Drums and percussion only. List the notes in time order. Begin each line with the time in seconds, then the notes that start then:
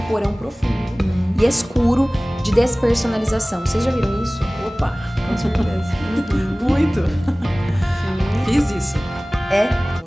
0.10 closed hi-hat
0.24 kick, closed hi-hat, high woodblock
0.63 kick, closed hi-hat, tambourine
0.87 closed hi-hat
1.00 kick, cross-stick, closed hi-hat
1.38 kick, open hi-hat, tambourine, high woodblock
1.64 closed hi-hat
1.76 kick, closed hi-hat
2.14 kick, closed hi-hat, tambourine
2.39 closed hi-hat
2.52 kick, cross-stick, closed hi-hat
2.89 kick, open hi-hat, tambourine
3.13 closed hi-hat
3.27 kick, closed hi-hat, high woodblock
3.65 kick, closed hi-hat, tambourine
3.90 closed hi-hat
4.03 kick, cross-stick, closed hi-hat
4.41 kick, open hi-hat, tambourine, high woodblock
4.66 closed hi-hat
4.79 kick, closed hi-hat
5.17 kick, closed hi-hat, tambourine
5.41 closed hi-hat
5.55 kick, cross-stick, closed hi-hat
5.92 kick, open hi-hat, tambourine
6.16 closed hi-hat
6.30 kick, closed hi-hat, high woodblock
6.69 kick, closed hi-hat, tambourine
6.94 closed hi-hat
7.06 kick, snare
7.45 mid tom, tambourine, high woodblock
7.69 floor tom
7.82 kick, crash
8.20 kick, closed hi-hat, tambourine
8.44 closed hi-hat, high woodblock
8.58 kick, cross-stick, closed hi-hat
8.95 kick, cross-stick, open hi-hat, tambourine
9.19 closed hi-hat
9.33 kick, closed hi-hat, high woodblock
9.71 kick, closed hi-hat, tambourine
9.96 closed hi-hat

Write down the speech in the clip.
porão profundo uhum. e escuro de despersonalização. Vocês já viram isso? Opa! Com certeza. uhum. Muito. Sim. Fiz isso. É? Com